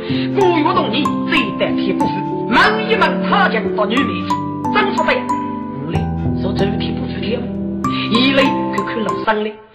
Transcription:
Already playing: felt piano F3 C4 A4 C5, ambient pad C5
0.09 felt piano C3, ambient pad G3 E4
0.41 felt piano C4, music box A5
0.74 felt piano G3
1.05 felt piano C4, music box C6
1.37 felt piano E4, music box C6
1.69 felt piano C4
2.00 felt piano D3, ambient pad F#3 D5, music box A5
2.31 felt piano F#4
2.64 felt piano A3, music box F#5
2.96 felt piano F#4
3.30 felt piano A4
3.65 felt piano F#4
3.97 felt piano G2, ambient pad A3 G4 B4, music box D6
4.30 felt piano D3, music box B5
4.65 felt piano B3, music box A5
4.98 music box B5
5.29 felt piano D4, music box B5
5.93 felt piano E2, ambient pad G3 E4, music box G5
6.25 felt piano B2
6.57 felt piano E3, music box G5
7.21 felt piano G3
7.84 felt piano C3, ambient pad C5, music box D6
8.15 felt piano G3, music box C6
8.42 music box A5 C6
8.46 felt piano E4
8.78 music box C6
9.09 felt piano G4, music box C6

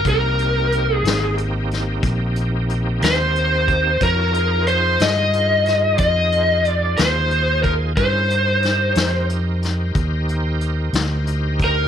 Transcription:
0.05 fingered electric bass C2, tonewheel organ A#3 C4 D#4 G4, kick, closed hi-hat
0.09 lead electric guitar A#4
0.39 closed hi-hat
0.72 closed hi-hat
0.94 lead electric guitar G#4
1.03 fingered electric bass G#1, closed hi-hat
1.07 snare
1.38 closed hi-hat
1.71 snare, closed hi-hat
2.03 fingered electric bass A#1, kick, closed hi-hat
2.36 closed hi-hat
2.69 closed hi-hat
3.02 fingered electric bass D#2, lead electric guitar C5, snare, closed hi-hat
3.35 closed hi-hat
3.68 kick, closed hi-hat
4.00 fingered electric bass F2, tonewheel organ E4 F#4 C#5 A5, lead electric guitar A#4, kick, closed hi-hat
4.33 tonewheel organ D#4 F4 G#4 C5, closed hi-hat
4.67 lead electric guitar C5, closed hi-hat
4.99 fingered electric bass G2, lead electric guitar D#5, snare, closed hi-hat
5.33 closed hi-hat
5.66 snare, closed hi-hat
5.98 fingered electric bass F2, lead electric guitar D#5, kick, closed hi-hat
6.32 closed hi-hat
6.65 lead electric guitar D5, closed hi-hat
6.97 fingered electric bass D#2, lead electric guitar C5, snare, closed hi-hat
7.31 closed hi-hat
7.63 lead electric guitar A#4, kick, closed hi-hat
7.96 fingered electric bass G2, tonewheel organ C#4 E4 G#4 A#4, lead electric guitar C5, kick, closed hi-hat
8.30 tonewheel organ D#4 G4 A#4 C5, closed hi-hat
8.62 snare, closed hi-hat
8.95 fingered electric bass F2, snare, closed hi-hat
9.29 closed hi-hat
9.62 snare, closed hi-hat
9.95 fingered electric bass D#2, kick, closed hi-hat
10.29 closed hi-hat
10.61 closed hi-hat
10.93 fingered electric bass D2, snare, closed hi-hat
11.27 closed hi-hat
11.60 kick, closed hi-hat
11.64 lead electric guitar A#4

